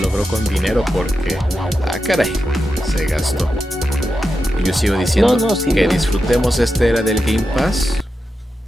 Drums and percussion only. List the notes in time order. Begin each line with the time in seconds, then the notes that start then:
0.04 kick, closed hi-hat, crash
0.25 closed hi-hat
0.35 shaker
0.46 closed hi-hat
0.56 closed hi-hat, shaker
0.67 closed hi-hat
0.88 snare, clap
1.09 closed hi-hat, shaker
1.30 closed hi-hat
1.40 kick
1.51 closed hi-hat, shaker
1.72 kick, closed hi-hat
1.93 closed hi-hat
2.03 shaker
2.14 closed hi-hat
2.24 closed hi-hat, shaker
2.35 closed hi-hat
2.56 snare, clap
2.77 closed hi-hat
2.87 snare
2.98 closed hi-hat
3.08 kick, shaker
3.19 kick, closed hi-hat
3.40 kick, closed hi-hat
3.61 closed hi-hat
3.71 shaker
3.82 closed hi-hat
3.92 closed hi-hat, shaker
4.02 closed hi-hat
4.23 snare, clap
4.44 closed hi-hat, shaker
4.65 closed hi-hat
4.76 kick
4.86 closed hi-hat, shaker
5.07 kick, closed hi-hat
5.28 closed hi-hat
5.39 shaker
5.49 closed hi-hat
5.60 closed hi-hat, shaker
5.70 closed hi-hat
5.91 snare, clap, shaker
6.12 closed hi-hat
6.23 snare
6.33 closed hi-hat
6.44 kick, closed hi-hat, shaker
6.54 kick, closed hi-hat
6.75 kick, closed hi-hat
6.96 closed hi-hat
7.07 shaker
7.17 closed hi-hat
7.28 closed hi-hat, shaker
7.38 closed hi-hat
7.59 snare, clap
7.80 closed hi-hat, shaker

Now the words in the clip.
logró con dinero porque, ah, caray, se gastó. Y yo sigo diciendo que disfrutemos esta era del Game Pass.